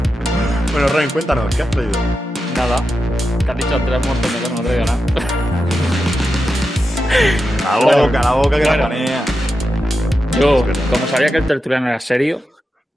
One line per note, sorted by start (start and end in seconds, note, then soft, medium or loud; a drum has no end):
0.05 0.45 A#1 loud
0.05 6.72 F3 medium
0.05 6.72 A#3 medium
0.05 6.72 D4 medium
0.05 kick loud
0.26 0.41 D4 loud
0.26 0.41 A#4 medium
0.26 0.41 F5 loud
0.26 closed hi-hat medium
0.47 0.87 A#1 loud
0.68 snare medium
0.68 closed hi-hat medium
0.89 0.99 D4 loud
0.89 0.99 A#4 medium
0.89 0.99 F5 loud
0.89 snare loud
0.89 clap medium
1.10 closed hi-hat medium
1.21 closed hi-hat soft
1.31 1.50 A#1 loud
1.52 1.71 A#1 loud
1.52 kick medium
1.52 open hi-hat medium
1.73 2.13 A#1 loud
1.73 kick loud
1.94 2.04 D4 medium
1.94 2.04 A#4 medium
1.94 2.04 F5 loud
1.94 closed hi-hat medium
2.36 snare medium
2.36 closed hi-hat medium
2.56 2.87 A#1 loud
2.56 snare loud
2.56 clap medium
2.77 closed hi-hat medium
2.89 3.08 A#1 medium
2.89 closed hi-hat soft
3.10 3.39 A#1 loud
3.19 open hi-hat medium
3.40 3.81 A#1 loud
3.40 kick loud
3.61 3.77 D4 loud
3.61 3.77 A#4 medium
3.61 3.77 F5 loud
3.61 closed hi-hat medium
3.82 4.23 A#1 loud
4.03 snare medium
4.03 closed hi-hat medium
4.24 snare loud
4.24 clap medium
4.45 closed hi-hat medium
4.57 closed hi-hat soft
4.66 4.86 A#1 loud
4.87 5.07 A#1 loud
4.87 kick medium
4.87 open hi-hat medium
5.08 5.49 A#1 loud
5.08 kick loud
5.29 5.40 D4 medium
5.29 5.40 A#4 medium
5.29 5.40 F5 loud
5.29 closed hi-hat medium
5.50 6.12 F2 loud
5.71 snare medium
5.71 open hi-hat medium
5.92 snare medium
6.06 snare medium
6.13 6.44 C2 loud
6.13 closed hi-hat medium
6.20 snare medium
6.25 closed hi-hat soft
6.34 snare medium
6.46 6.65 C2 loud
6.46 snare loud
6.55 open hi-hat loud
6.62 snare loud
6.76 7.17 A1 loud
6.76 11.48 E3 medium
6.76 10.08 A3 medium
6.76 11.48 C4 medium
6.76 kick loud
6.76 crash medium
6.97 7.13 C4 loud
6.97 7.13 A4 medium
6.97 7.13 E5 loud
6.97 closed hi-hat medium
7.18 7.58 A1 loud
7.39 snare medium
7.39 closed hi-hat medium
7.60 7.70 C4 loud
7.60 7.70 A4 medium
7.60 7.70 E5 loud
7.60 snare loud
7.60 clap loud
7.81 closed hi-hat medium
7.92 closed hi-hat soft
8.02 8.21 A1 loud
8.23 8.42 A1 medium
8.23 kick medium
8.23 open hi-hat medium
8.44 8.84 A1 loud
8.44 kick loud
8.65 8.75 C4 medium
8.65 8.75 A4 medium
8.65 8.75 E5 loud
8.65 closed hi-hat medium
9.07 snare medium
9.07 closed hi-hat medium
9.28 9.58 A1 loud
9.28 snare loud
9.28 clap loud
9.49 closed hi-hat medium
9.60 9.79 A1 medium
9.60 closed hi-hat soft
9.81 10.10 A1 loud
9.91 open hi-hat medium
10.12 10.52 A1 loud
10.12 11.48 G3 medium
10.12 kick loud
10.33 10.48 C4 loud
10.33 10.48 A4 medium
10.33 10.48 E5 loud
10.33 closed hi-hat medium
10.54 10.94 A1 loud
10.75 snare medium
10.75 closed hi-hat medium
10.96 11.06 C4 loud
10.96 11.06 A4 medium
10.96 11.06 E5 loud
10.96 snare loud
10.96 clap loud
11.17 closed hi-hat medium
11.28 closed hi-hat soft
11.38 11.48 A1 loud